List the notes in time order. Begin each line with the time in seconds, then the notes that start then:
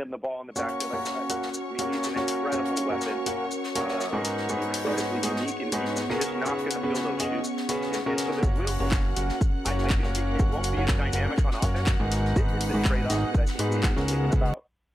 0.56 A#3 C#4 F#4 A#4 C#5 C#6, shaker
0.69 closed hi-hat
0.77 F#5, open hi-hat
0.81 F#4
0.93 A#3 C#4 F#4 A#4 C#5
1.05 snare, shaker
1.30 A#3 C#4 F#4 A#4 F#5, open hi-hat, shaker
1.42 snare
1.54 A#4, shaker
1.79 A#3 C#4 F#4 A#4 C#5, open hi-hat, shaker
1.92 snare
2.03 snare, shaker
2.16 A#3 C#4 F#4 A#4 C#5, snare
2.28 open hi-hat, shaker
2.52 A#3 C#4 F#4 A#4 C#5, shaker
2.65 closed hi-hat
2.76 open hi-hat, shaker
2.90 A#3 C#4 F#4 A#4 C#5
3.01 snare, shaker
3.26 A#3 C#4 F#4 A#4 F#5, open hi-hat, shaker
3.51 shaker
3.64 snare
3.75 A#3 C#4 F#4 A#4 C#5, snare, open hi-hat, shaker
3.88 snare
4.00 snare, shaker
4.13 G#2 B3 D#4 F#4 G#4 A#4
4.25 D#4, snare, open hi-hat, shaker
4.37 G#4, snare
4.49 G#2 B3 D#4 F#4 G#4 B4, shaker
4.60 B3, closed hi-hat
4.74 open hi-hat
4.87 G#2 B3 D#4 F#4 G#4 B4
4.98 snare, shaker
5.23 G#2 B3 D#4 F#4 G#4 D#5, open hi-hat, shaker
5.36 snare
5.48 shaker
5.72 G#2 B3 D#4 F#4 G#4 B4, open hi-hat, shaker
5.85 snare
5.96 snare, shaker
6.10 C#3 B3 C#4 F#4 G#4 A#4, snare
6.21 C#4, open hi-hat, shaker
6.46 C#3 B3 C#4 F#4 G#4 B4, shaker
6.59 closed hi-hat
6.71 open hi-hat, shaker
6.83 C#3 B3 C#4 F#4 G#4 B4
6.95 snare, shaker
7.19 C#3 B3 C#4 F#4 G#4 D#5, open hi-hat, shaker
7.44 shaker
7.57 snare
7.69 C#3 B3 C#4 F#4 G#4 B4, snare, open hi-hat, shaker
7.82 snare
7.93 snare, shaker
8.06 C#3 B3 C#4 F#4 G#4 A#4
8.18 snare, open hi-hat, shaker
8.31 snare
8.43 F#1 A#3 C#4 F#4 A#4 C#5 F#5 F#6, kick, shaker
8.49 F#4
8.56 closed hi-hat
8.67 open hi-hat
8.71 A#4
8.80 F#1 A#3 C#4 F#4 A#4 C#5
8.91 kick, snare, clap, shaker
9.16 F#1 A#3 C#4 F#4 A#4 F#5, open hi-hat, shaker
9.29 snare
9.41 kick, shaker
9.65 F#1 A#3 C#4 F#4 A#4 C#5, open hi-hat, shaker
9.78 snare
9.90 kick, snare, clap, shaker
10.03 F#1 A#3 C#4 F#4 A#4 C#5, snare
10.15 open hi-hat, shaker
10.39 F#1 A#3 C#4 F#4 A#4 C#5, kick, shaker
10.52 closed hi-hat
10.63 open hi-hat, shaker
10.77 F#1 A#3 C#4 F#4 A#4 C#5
10.88 kick, snare, clap, shaker
11.12 F#1 A#3 C#4 F#4 A#4 F#5, open hi-hat, shaker
11.37 kick, clap, shaker
11.51 snare
11.62 F#2 A#3 C#4 F#4 A#4 C#5, kick, snare, open hi-hat, shaker
11.75 snare
11.86 kick, snare, clap, shaker
12.00 G#1 G#2 B3 D#4 F#4 G#4 A#4
12.12 D#4, snare, open hi-hat, shaker
12.25 snare
12.34 G#1 G#2 B3 D#4 F#4 G#4 B4, kick, shaker
12.46 G#4, closed hi-hat
12.61 open hi-hat
12.74 G#1 G#2 B3 D#4 F#4 G#4 B4
12.85 kick, snare, clap, shaker
13.10 G#1 G#2 B3 D#4 F#4 G#4 D#5, snare, open hi-hat, shaker
13.35 kick, shaker
13.47 snare, shaker
13.59 G#2 B3 D#4 F#4 G#4 B4, open hi-hat
13.72 shaker
13.83 kick, snare, clap, shaker
13.96 C#2 C#3 B3 C#4 F#4 G#4 A#4, snare
14.08 C#4, open hi-hat, shaker
14.32 C#2 C#3 B3 C#4 F#4 G#4 B4, kick, shaker
14.46 closed hi-hat